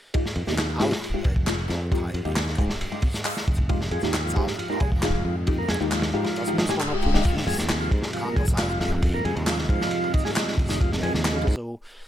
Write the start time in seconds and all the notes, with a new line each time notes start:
0.14 G#3 D#4 F4 G4 F5 G5 D#6, kick, ride
0.26 snare
0.35 F2, ride
0.47 D#2 G#3 D#4 F4 G4, snare
0.58 snare, clap, ride
0.80 G#2 G#3 D#4 F4 G4, snare, ride
0.91 snare, ride
1.04 ride
1.14 G#3 D#4 F4 G4
1.24 F1, kick, ride
1.36 kick
1.47 G#3 D#4 F4 G#4, snare, clap, ride
1.59 ride
1.69 F2, snare, ride
1.92 G#3 D#4 F4 G4, kick, ride
2.14 F2, ride
2.25 D#2 G#3 D#4 F4 G4, ride
2.36 snare, clap, ride
2.47 snare
2.58 G#2 G#3 D#4 F4 G4, kick, ride
2.70 snare
2.81 ride
2.92 G#3 D#4 F4 G4, ride
3.02 kick, ride
3.14 snare
3.25 G#3 D#4 F4 G#4, clap, ride
3.37 snare
3.47 F1, kick, ride
3.58 kick
3.69 F3 G#3 D#4 F4 G4, kick, ride
3.81 snare
3.91 F2 G#3, ride
4.03 D#2 G#3 D#4 F4 G4, snare
4.14 snare, clap, ride
4.25 F3
4.36 G#2 G#3 D#4 F4 G4, kick, ride
4.47 snare
4.58 F3, ride
4.70 G#3 A#3 D#4 F4 G4
4.80 F1 G#3, kick, ride
4.92 kick
5.03 F3 G#3 D#4 F4 G#4, snare, clap, ride
5.14 F3, ride
5.25 F2 F3
5.47 G#3 D#4 F4 G4, kick, ride
5.58 A#3
5.68 F2 G#3, snare, ride
5.81 D#2 G#3 D#4 F4 G4, ride
5.91 F3, snare, clap, ride
6.02 snare, ride
6.14 G#2 F3 G#3 D#4 F4 G4, ride
6.24 snare, ride
6.36 ride, reverse cymbal
6.47 G#3 D#4 F4 G4, ride
6.58 D#3, snare, ride
6.69 G#3 D#4 F4 G4, snare, ride
6.80 clap
6.92 G#3 D#4 F4 G4
7.02 G#3 D#4 F4 G4, ride
7.14 D#3 G#3 D#4 F4 G4, snare
7.24 F3 C4 F4 G4 G#4 D#5, kick, crash, ride
7.37 snare
7.47 F2 G#3, ride
7.58 D#2, snare
7.69 snare, clap, ride
7.81 F3
7.91 G#2, kick, ride
8.02 snare
8.13 F3, ride
8.25 A#3
8.36 F1 G#3, kick, ride
8.48 kick
8.58 F3, snare, clap, ride
8.70 F3, ride
8.80 F2 F3, snare, ride
9.02 kick, ride
9.14 A#3
9.25 F2 G#3, ride
9.36 D#2, ride
9.47 F3, snare, clap, ride
9.58 snare
9.69 G#2 F3, kick, ride
9.81 snare
9.91 ride
10.04 ride
10.14 D#3, kick, ride
10.25 G#3, snare
10.36 snare, clap, ride
10.48 snare
10.58 F1, kick, ride
10.69 D#3, snare
10.81 F3, kick, ride
10.92 snare
11.03 F2 G#3, ride
11.14 D#2, snare
11.25 snare, clap, ride
11.36 F3
11.47 G#2, kick, ride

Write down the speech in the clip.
eben auch äh, dort teilnehmen können und nichts zu, zu bezahlen brauchen. Genau. Aber das muss man natürlich wissen. Man kann das auch per Mail machen, wenn man sich ein bisschen schämt oder so.